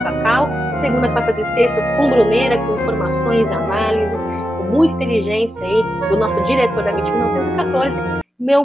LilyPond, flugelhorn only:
\new Staff \with { instrumentName = "Flugelhorn" } { \time 6/8 \key bes \minor \tempo 4. = 88 ees'8. des'8. c'4 r8 | des'2. | c'4. cis'4. | c'2~ c'8 r8 |
bes'4 des''8 c''4 bes'8 | aes'4 ges'8 bes'4. | }